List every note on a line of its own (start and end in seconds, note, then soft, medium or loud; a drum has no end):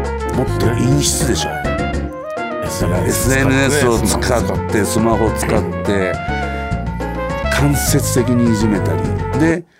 0.00 0.43 C#2 medium
0.04 0.19 A#4 loud
0.04 cowbell loud
0.04 high conga soft
0.04 low agogo loud
0.04 maracas medium
0.18 0.36 A4 loud
0.18 cowbell medium
0.18 high conga soft
0.18 maracas medium
0.25 0.46 C4 medium
0.25 0.47 D#4 medium
0.25 0.47 F4 medium
0.33 0.48 G#4 loud
0.33 cowbell medium
0.33 high conga loud
0.33 low timbale medium
0.33 low agogo loud
0.33 claves medium
0.33 maracas medium
0.47 0.88 G#1 loud
0.47 1.17 F4 loud
0.47 cowbell medium
0.47 maracas soft
0.54 0.75 C4 medium
0.54 0.76 D#4 medium
0.54 0.76 F4 medium
0.62 cowbell loud
0.62 high conga soft
0.62 low conga medium
0.62 low agogo loud
0.62 claves medium
0.62 maracas medium
0.77 high conga soft
0.77 low conga medium
0.83 1.04 C4 loud
0.83 1.05 D#4 medium
0.83 1.06 F4 loud
0.90 1.18 C#2 medium
0.90 cowbell medium
0.90 high conga medium
0.90 low timbale medium
0.90 low agogo medium
0.90 maracas medium
1.06 high conga medium
1.06 maracas soft
1.12 1.18 C4 loud
1.12 1.21 D#4 medium
1.12 1.18 F4 loud
1.19 1.31 C#2 loud
1.19 1.30 C4 medium
1.19 1.30 C#4 medium
1.19 1.29 F4 loud
1.19 cowbell loud
1.19 high conga loud
1.19 high timbale loud
1.19 claves loud
1.19 maracas loud
1.37 1.52 G#5 loud
1.50 1.64 F#5 loud
1.64 1.75 C#2 loud
1.64 1.74 C4 loud
1.64 1.74 C#4 loud
1.64 1.74 F4 loud
1.64 1.80 E5 loud
1.64 cowbell loud
1.64 high conga medium
1.64 high timbale loud
1.64 claves loud
1.64 maracas loud
1.78 1.89 C#2 loud
1.78 1.88 C4 loud
1.78 1.88 C#4 loud
1.78 1.88 F4 loud
1.78 1.93 F5 loud
1.78 cowbell loud
1.78 high conga medium
1.78 high timbale loud
1.78 claves loud
1.78 maracas loud
1.93 2.04 C#2 loud
1.93 2.03 C4 loud
1.93 2.03 C#4 loud
1.93 2.03 F4 loud
1.93 2.10 G#4 medium
1.93 cowbell loud
1.93 high conga medium
1.93 high timbale loud
1.93 claves loud
1.93 maracas loud
2.09 2.25 C5 loud
2.23 2.39 D#5 loud
2.36 2.47 A#3 medium
2.36 2.47 D#4 medium
2.36 2.48 F4 medium
2.36 2.52 F5 loud
2.36 cowbell loud
2.36 high conga soft
2.36 low agogo loud
2.36 maracas medium
2.50 2.81 A#3 medium
2.50 2.82 D#4 medium
2.50 2.82 F4 medium
2.50 2.69 D#5 loud
2.50 cowbell medium
2.50 high conga soft
2.66 2.83 C#5 loud
2.66 cowbell medium
2.66 high conga loud
2.66 low timbale medium
2.66 low agogo loud
2.66 maracas medium
2.80 3.21 G#1 medium
2.80 2.97 C5 loud
2.80 cowbell medium
2.80 maracas soft
2.95 3.05 A#3 medium
2.95 3.06 D#4 medium
2.95 3.06 F4 medium
2.95 3.10 A#4 medium
2.95 cowbell loud
2.95 high conga soft
2.95 low conga medium
2.95 low agogo loud
2.95 maracas medium
3.09 3.50 A#3 medium
3.09 3.50 D#4 medium
3.09 3.51 F4 medium
3.09 3.28 C#5 loud
3.09 high conga soft
3.24 3.91 G#1 medium
3.24 3.39 C5 medium
3.24 cowbell medium
3.24 high conga medium
3.24 low timbale medium
3.24 low agogo medium
3.24 maracas medium
3.39 3.80 B4 loud
3.39 maracas soft
3.53 cowbell loud
3.53 low agogo loud
3.53 maracas medium
3.67 high conga soft
3.82 cowbell medium
3.82 high conga loud
3.82 low timbale medium
3.82 low agogo medium
3.82 maracas medium
3.95 4.37 C#2 loud
3.95 4.06 A#3 loud
3.95 4.06 B3 loud
3.95 4.06 C#4 loud
3.95 4.07 F#4 loud
3.95 cowbell medium
3.95 high conga soft
3.95 low agogo loud
3.95 maracas soft
4.09 4.15 B3 medium
4.09 4.16 D#4 medium
4.09 4.16 F4 medium
4.09 cowbell loud
4.09 high conga soft
4.09 maracas medium
4.16 4.53 B3 medium
4.16 4.53 D#4 medium
4.16 4.54 F4 loud
4.25 high conga soft
4.25 low agogo medium
4.25 maracas medium
4.39 5.07 F#2 medium
4.39 4.54 B4 loud
4.39 cowbell medium
4.39 high conga medium
4.39 low timbale medium
4.39 maracas medium
4.54 4.73 A4 loud
4.54 cowbell medium
4.54 high conga medium
4.54 low agogo loud
4.54 maracas soft
4.67 4.78 A#3 medium
4.67 4.79 F4 medium
4.67 4.79 G#4 medium
4.67 4.87 A#4 loud
4.67 cowbell loud
4.67 high conga soft
4.67 low agogo medium
4.67 maracas medium
4.82 5.14 A#3 medium
4.82 5.14 F4 medium
4.82 5.14 G#4 loud
4.82 5.00 C5 loud
4.82 cowbell medium
4.82 high conga soft
4.82 maracas medium
4.98 5.12 C#5 loud
4.98 cowbell medium
4.98 high conga loud
4.98 low timbale medium
4.98 low agogo loud
4.98 maracas medium
5.12 5.53 C#2 medium
5.12 5.29 B4 loud
5.12 cowbell medium
5.12 maracas soft
5.26 5.37 A#3 medium
5.26 5.38 F4 medium
5.26 5.38 G#4 medium
5.26 5.42 C5 loud
5.26 cowbell loud
5.26 high conga soft
5.26 low conga medium
5.26 low agogo loud
5.26 maracas medium
5.41 5.82 A#3 medium
5.41 5.82 F4 medium
5.41 5.60 F4 medium
5.41 5.83 G#4 medium
5.41 high conga soft
5.56 6.23 F2 loud
5.56 5.70 G#4 medium
5.56 cowbell medium
5.56 high conga medium
5.56 low timbale medium
5.56 low agogo medium
5.56 maracas medium
5.71 5.88 C#5 loud
5.71 maracas soft
5.85 5.99 D#5 loud
5.85 cowbell loud
5.85 high conga soft
5.85 low agogo loud
5.85 maracas medium
5.99 6.16 E5 loud
5.99 high conga soft
6.14 6.30 F5 loud
6.14 cowbell medium
6.14 high conga loud
6.14 low timbale medium
6.14 low agogo medium
6.14 maracas medium
6.28 6.69 C#2 medium
6.28 6.39 C#4 medium
6.28 6.39 D#4 medium
6.28 6.39 A4 loud
6.28 6.44 F#5 loud
6.28 cowbell medium
6.28 high conga soft
6.28 low agogo loud
6.28 maracas soft
6.42 6.48 C#4 medium
6.42 6.48 D#4 medium
6.42 6.49 A4 medium
6.42 6.86 F5 loud
6.42 cowbell loud
6.42 high conga soft
6.42 maracas medium
6.50 6.86 C#4 medium
6.50 6.86 D#4 medium
6.50 6.87 A4 medium
6.58 high conga soft
6.58 low agogo loud
6.71 7.39 A#1 medium
6.71 cowbell medium
6.71 high conga medium
6.71 low timbale medium
6.71 maracas medium
6.86 cowbell medium
6.86 high conga medium
6.86 low agogo loud
6.86 maracas soft
7.00 7.11 C4 medium
7.00 7.11 C#4 medium
7.00 7.11 D#4 medium
7.00 7.12 G#4 loud
7.00 cowbell loud
7.00 low agogo loud
7.00 maracas medium
7.14 7.45 C4 medium
7.14 7.46 C#4 medium
7.14 7.46 D#4 medium
7.14 7.46 G#4 loud
7.14 7.31 C5 loud
7.14 cowbell medium
7.14 high conga soft
7.29 7.44 C#5 loud
7.29 cowbell medium
7.29 high conga loud
7.29 low timbale medium
7.29 low agogo loud
7.29 claves medium
7.29 maracas medium
7.43 7.84 C#2 medium
7.43 7.61 E5 loud
7.43 cowbell medium
7.43 maracas soft
7.57 7.68 C4 medium
7.57 7.69 C#4 medium
7.57 7.69 D#4 medium
7.57 7.69 G#4 medium
7.57 7.72 F5 loud
7.57 cowbell loud
7.57 high conga soft
7.57 low conga medium
7.57 low agogo loud
7.57 claves medium
7.57 maracas medium
7.72 8.13 C4 medium
7.72 8.14 C#4 medium
7.72 8.14 D#4 medium
7.72 8.14 G#4 medium
7.72 7.88 F#5 loud
7.72 high conga soft
7.72 low conga medium
7.72 maracas medium
7.87 8.55 G#1 medium
7.87 8.03 D#5 loud
7.87 cowbell medium
7.87 high conga medium
7.87 low timbale medium
7.87 low agogo medium
7.87 maracas medium
8.02 8.18 C5 loud
8.02 high conga medium
8.02 maracas soft
8.16 8.27 C#5 loud
8.16 cowbell loud
8.16 high conga soft
8.16 low agogo loud
8.16 claves medium
8.16 maracas medium
8.26 8.37 D#5 loud
8.32 high conga soft
8.36 8.48 C#5 loud
8.46 8.63 B4 loud
8.46 cowbell medium
8.46 high conga loud
8.46 low timbale medium
8.46 low agogo medium
8.46 maracas medium
8.59 9.01 G1 loud
8.59 8.70 B3 medium
8.59 8.70 F#4 medium
8.59 8.71 A#4 medium
8.59 8.78 A#4 loud
8.59 cowbell medium
8.59 high conga soft
8.59 low agogo loud
8.59 claves medium
8.59 maracas soft
8.74 8.79 B3 medium
8.74 8.79 E4 medium
8.74 8.80 F4 medium
8.74 8.80 A4 medium
8.74 8.89 B4 loud
8.74 cowbell loud
8.74 high conga soft
8.74 maracas medium
8.80 9.17 B3 medium
8.80 9.17 E4 medium
8.80 9.18 F4 medium
8.80 9.18 A4 medium
8.89 9.07 A4 loud
8.89 high conga soft
8.89 low agogo medium
9.04 9.52 F#1 medium
9.04 9.19 G#4 medium
9.04 cowbell medium
9.04 high conga medium
9.04 low timbale medium
9.04 maracas medium
9.18 9.52 A4 medium
9.18 cowbell medium
9.18 high conga medium
9.18 low agogo loud
9.18 claves medium
9.18 maracas soft
9.31 9.42 B3 medium
9.31 9.42 E4 medium
9.31 9.43 G#4 medium
9.31 9.43 A4 medium
9.31 cowbell loud
9.31 high conga soft
9.31 low agogo medium
9.31 maracas medium
9.46 9.52 B3 medium
9.46 9.52 E4 medium
9.46 9.52 G#4 medium
9.46 9.52 A4 medium
9.46 cowbell medium
9.46 high conga soft
9.46 maracas medium